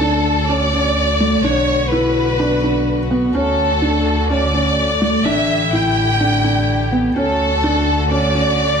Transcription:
Already playing: D2 D3 A3 F#4 A4
0.01 D4
0.48 C#4 D5
0.73 C#4
1.20 A3
1.43 B1 B3 D4 C#5
1.90 E4 B4
2.39 D4
2.63 D4
3.11 B3
3.34 D2 D3 A3 C#4 A4
3.82 D4
4.29 C#4 D5
4.54 C#4
5.01 A3
5.25 A1 D3 D4 E4 G4 E5
5.72 E4 G5
6.20 D4
6.44 D4
6.92 B3
7.15 D2 D3 A3 C#4 F#4 A4
7.63 D4
8.11 C#4 D5
8.35 C#4

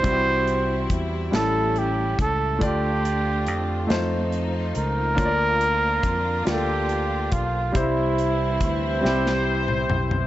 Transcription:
Already playing: E3 G3 C4 E4 C5
0.02 C2 G3 C4 E4 F#4, kick, closed hi-hat
0.12 G4
0.47 closed hi-hat
0.90 E2, kick, closed hi-hat
1.31 A1 A2 G3 A3 C#4 E4 A4, snare, closed hi-hat
1.76 G4, closed hi-hat
2.19 C#2 A4, kick, closed hi-hat
2.59 D2 D3 F3 A3 D4 F4 D5, kick, closed hi-hat
2.64 G4
3.05 closed hi-hat
3.47 F2, closed hi-hat
3.87 F2 A3 C4 D#4 F4 C5, snare, closed hi-hat
4.32 closed hi-hat
4.75 C#2 A#4, closed hi-hat
5.15 D2 D3 A#3 D4 F4 C#5, kick, closed hi-hat
5.25 D5
5.61 closed hi-hat
6.03 F2, kick, closed hi-hat
6.43 D2 A#3 D4 F4 G4, snare, closed hi-hat
6.48 G4
6.54 A4
6.89 closed hi-hat
7.32 B1 F4, kick, closed hi-hat
7.72 C2 C3 E3 G3 C4 E4, kick, closed hi-hat
7.76 C4 E4 C5
8.18 closed hi-hat
8.60 D2 C4 E4 G4 C5, kick, closed hi-hat
9.01 C2 G3 C4 E4
9.05 G4, snare
9.26 snare
9.68 mid tom
9.90 B1, floor tom
10.11 floor tom

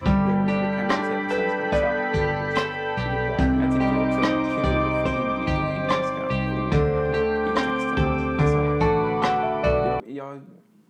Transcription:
Already playing: G3 D4 E4 C5
0.05 G1 G3 A4 G5 B5, kick, closed hi-hat
0.48 D4 G4, closed hi-hat
0.89 D4 G4, cross-stick, closed hi-hat
1.31 A4 B4, closed hi-hat
1.72 B3 D5, kick, closed hi-hat
2.14 G1 G4, kick, closed hi-hat
2.55 A4, cross-stick, closed hi-hat
2.97 B1 G4, cross-stick, closed hi-hat
3.38 C2 C3 D#4 C5 D6, kick, closed hi-hat
3.80 G3 G4, closed hi-hat
4.22 D#4, cross-stick, closed hi-hat
4.44 closed hi-hat
4.64 C2 G4 D5, kick, closed hi-hat
5.05 C4 C5, kick, closed hi-hat
5.47 G1 G4, kick, closed hi-hat
5.89 D5, cross-stick, closed hi-hat
6.30 C2 G4, closed hi-hat
6.72 D2 D3 G5 D6, kick, closed hi-hat
7.14 A3 G4, closed hi-hat
7.55 C4, cross-stick, closed hi-hat
7.97 D2 G4 A4, kick, closed hi-hat
8.18 closed hi-hat
8.39 D2 D3 B4 F#5, kick, closed hi-hat
8.80 A1 A3 F#4 A5, kick, closed hi-hat
9.22 F#4 A4 F#5, cross-stick, closed hi-hat
9.43 E5
9.63 B1 F#4 A4 D5, kick, closed hi-hat

